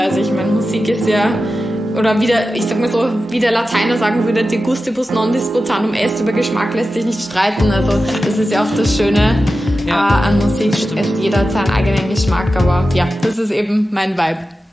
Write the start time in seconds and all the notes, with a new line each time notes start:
0.09 A2 E3 G3 C4 C5
0.13 C4
0.38 A2 E3 G3 C4
0.61 A3 A4
1.01 A2 E3 G3 A3 C4 A4
1.32 A2 E3 G3 C4
2.59 F3 C4 D#4 G#4
3.71 F3 C4 D#4 G#4
4.16 F3 C4 D#4 G#4
5.09 F3 C4 D#4 G#4
5.38 F3 C4 D#4 G#4
6.02 F3 C4 D#4 G#4
6.33 F3 C4 D#4 G#4
7.57 A1 A2 E3 G3 C4, kick, closed hi-hat
7.61 C5
7.91 closed hi-hat
8.11 A3 A4, closed hi-hat
8.23 finger snap, snare, closed hi-hat
8.51 D4 D5, closed hi-hat
8.71 A2 E3 G3 C4
8.85 kick, closed hi-hat
9.14 A2 E3 G3 C4, kick, closed hi-hat
9.18 C2
9.47 finger snap, snare, closed hi-hat
9.67 kick
9.78 snare, closed hi-hat
10.09 A1 A2 E3 G3 C4 C5, kick, closed hi-hat
10.13 C4
10.30 snare
10.37 A2 E3 G3 C4, closed hi-hat
10.60 A3 A4, closed hi-hat
10.73 finger snap, snare, closed hi-hat
11.01 A2 E3 G3 A3 C4 A4, closed hi-hat
11.32 A2 E3 G3 C4, kick, closed hi-hat
11.66 C2, kick, closed hi-hat
11.97 finger snap, snare, closed hi-hat
12.17 kick
12.27 kick, closed hi-hat
12.47 kick
12.59 F1 F3 C4 D#4 G#4, kick, closed hi-hat
12.91 closed hi-hat
13.11 closed hi-hat
13.23 finger snap, snare, closed hi-hat